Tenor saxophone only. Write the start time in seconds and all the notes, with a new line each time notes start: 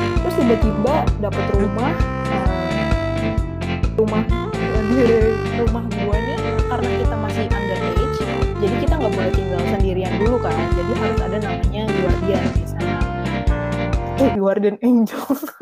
Already playing: F4
0.18 E4
0.62 D4
1.34 C4
1.81 C4
2.47 E4
4.31 F4
4.46 A4
4.54 G4
5.21 G4
6.13 A#4
6.37 A4
6.82 G4
7.04 D4
7.51 A#4
7.80 A4
7.95 A4
8.25 G4
8.55 F4
8.86 E4
9.00 G4
9.17 G4
10.20 A#4
10.27 A4
10.57 F4
10.98 A4
11.88 G4
12.07 F4
12.21 E4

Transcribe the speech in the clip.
Terus tiba-tiba dapet rumah, eh, rumah eh, di rumah gue nih eh, karena kita masih underage, jadi kita nggak boleh tinggal sendirian dulu kan. Jadi harus ada namanya guardian di sana. Kayak guardian angel.